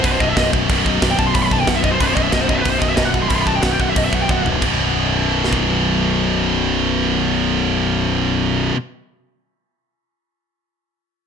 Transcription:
Already playing: distorted electric guitar B1 F#2 B2
0.04 fingered electric bass B0, lead electric guitar B4, kick, open hi-hat
0.12 lead electric guitar C5
0.20 fingered electric bass B0, lead electric guitar D#5, kick
0.29 lead electric guitar E5
0.37 fingered electric bass B0, lead electric guitar D#5, kick, snare, open hi-hat
0.53 kick
0.69 fingered electric bass B0, distorted electric guitar B1 F#2 B2, kick, open hi-hat
0.86 kick
1.02 fingered electric bass B0, kick, snare, open hi-hat
1.11 lead electric guitar G5
1.19 fingered electric bass B0, lead electric guitar A5, kick
1.27 lead electric guitar C6
1.34 fingered electric bass B0, lead electric guitar B5, kick, open hi-hat
1.42 lead electric guitar C6
1.46 lead electric guitar B5
1.51 fingered electric bass B0, lead electric guitar A5, kick
1.61 lead electric guitar G5
1.67 fingered electric bass B0, lead electric guitar F#5, kick, snare, open hi-hat
1.76 lead electric guitar E5
1.84 fingered electric bass B0, lead electric guitar D#5, kick
1.92 lead electric guitar C5
2.00 fingered electric bass B0, distorted electric guitar B1 F#2 B2, lead electric guitar B4, kick, open hi-hat
2.07 lead electric guitar C5
2.16 fingered electric bass B0, lead electric guitar D#5, kick
2.23 lead electric guitar E5
2.32 fingered electric bass B0, lead electric guitar D#5, kick, snare, open hi-hat
2.40 lead electric guitar C5
2.49 lead electric guitar D#5, kick
2.54 lead electric guitar C5 E5
2.62 fingered electric bass B0, lead electric guitar B4, kick, open hi-hat
2.70 lead electric guitar C5
2.79 fingered electric bass B0, lead electric guitar D#5, kick
2.89 lead electric guitar E5
2.96 fingered electric bass B0, lead electric guitar D#5, kick, snare, open hi-hat
3.05 lead electric guitar F#5
3.14 kick
3.22 lead electric guitar C6
3.29 fingered electric bass B0, distorted electric guitar B1 F#2, lead electric guitar B5, kick, open hi-hat
3.34 distorted electric guitar B2, lead electric guitar C6
3.41 lead electric guitar B5
3.46 lead electric guitar A5, kick
3.55 lead electric guitar G5
3.63 fingered electric bass B0, lead electric guitar F#5, kick, snare, open hi-hat
3.72 lead electric guitar G5
3.79 fingered electric bass B0, lead electric guitar F#5, kick
3.89 lead electric guitar E5
3.96 fingered electric bass B0, lead electric guitar D#5, kick, open hi-hat
4.05 lead electric guitar E5
4.13 fingered electric bass B0, lead electric guitar F#5, kick
4.22 lead electric guitar G5
4.29 fingered electric bass B0, lead electric guitar F#5, kick, high tom
4.45 fingered electric bass B0, floor tom
4.60 fingered electric bass B0, distorted electric guitar B1 F#2, kick, crash
4.65 distorted electric guitar B2
5.44 snare
5.53 kick

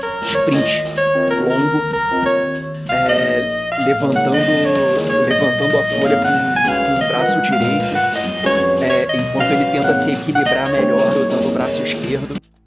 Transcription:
Already playing: upright bass F#2
0.01 soprano saxophone A#4, closed hi-hat
0.21 snare
0.32 upright bass D#2, soprano saxophone C#5, open hi-hat
0.52 soprano saxophone D#5, snare, ride
0.85 snare
0.96 soprano saxophone C#5, closed hi-hat
1.15 upright piano C4 F4 A#4 D#5
1.27 upright bass D#2, soprano saxophone A#4, open hi-hat
1.50 soprano saxophone A#4
1.59 closed hi-hat
1.90 upright bass C#2, soprano saxophone A#4, open hi-hat
2.11 upright piano C4 F4 A#4 D#5
2.22 upright bass D#2, soprano saxophone C#5, open hi-hat
2.55 closed hi-hat
2.74 open hi-hat
2.86 upright bass C#2, soprano saxophone F5, closed hi-hat
3.05 upright piano A#3 D#4 G#4 C#5, soprano saxophone D#5, open hi-hat
3.17 upright bass A#1, open hi-hat
3.49 open hi-hat
3.72 soprano saxophone F5
3.81 closed hi-hat
4.00 upright bass A#1, upright piano A#3 D#4 G#4 C#5, open hi-hat
4.12 upright bass C#2, soprano saxophone F#5, ride
4.32 soprano saxophone D#5, kick, crash
4.43 upright bass F2, hi-hat pedal
4.63 soprano saxophone C#5, kick, ride
4.75 upright bass D#2, hi-hat pedal, ride
4.86 snare
4.95 upright piano A#3 D#4 G#4 C#5, snare, ride
5.06 upright bass C#2, soprano saxophone C#5, ride
5.27 soprano saxophone D#5, kick
5.38 upright bass B1, ride
5.58 soprano saxophone D#5, ride
5.70 upright bass A#1, hi-hat pedal, ride
5.90 upright piano A#3 D#4 G#4 C#5, snare, ride
6.01 upright bass G#1, soprano saxophone F5, ride
6.22 soprano saxophone F#5, kick, crash
6.33 upright bass A#1, hi-hat pedal
6.43 upright bass G#1
6.53 upright bass F#1, soprano saxophone G#5, kick
6.64 upright bass C#2, upright piano G#3 C#4 F#4 B4, hi-hat pedal, ride
6.68 soprano saxophone F5
6.85 ride
6.96 upright bass D#2, ride
7.01 soprano saxophone D#5
7.16 upright piano B3 F4 A#4 D#5
7.21 soprano saxophone F#5
7.28 upright bass F#2, hi-hat pedal, high tom
7.48 high tom
7.52 soprano saxophone F5
7.60 upright bass A#2, upright piano F4 A#4 B4 D#5, snare
7.80 kick, crash
7.92 upright bass G#2, soprano saxophone F#5
8.12 soprano saxophone D#5, snare
8.23 upright bass F#2, hi-hat pedal, ride
8.34 snare
8.43 upright piano G#3 C#4 F#4 B4, soprano saxophone C#5, snare, ride
8.55 upright bass F2, hi-hat pedal, ride
8.76 snare
8.87 upright bass D#2, soprano saxophone C#5, ride
9.09 soprano saxophone D#5
9.18 upright bass B1, hi-hat pedal, ride
9.38 upright piano C#4 F#4 B4 F5, soprano saxophone F5, kick, crash
9.50 upright bass A#1
9.70 muted upright bass stroke
9.81 upright bass G#1, upright piano A#3 D#4 G#4 C#5, soprano saxophone F#5, ride
10.02 ride
10.13 upright bass A#1, snare, hi-hat pedal, ride
10.34 soprano saxophone F#5, kick
10.45 upright bass C#2, soprano saxophone D#5, hi-hat pedal, ride
10.66 soprano saxophone C#5, ride
10.77 upright bass D#2, upright piano A3 D4 G4 C5
10.96 upright piano A#3 D#4 G#4 C#5, snare
11.08 upright bass F#2, snare
11.29 upright piano A#3 D#4 G#4 C#5, snare
11.40 upright bass F2, snare, hi-hat pedal
11.60 upright piano A#3 D#4 G#4 C#5, kick, crash
11.72 upright bass D#2
11.92 snare
12.03 upright bass C#2, hi-hat pedal, ride
12.35 upright bass G#1

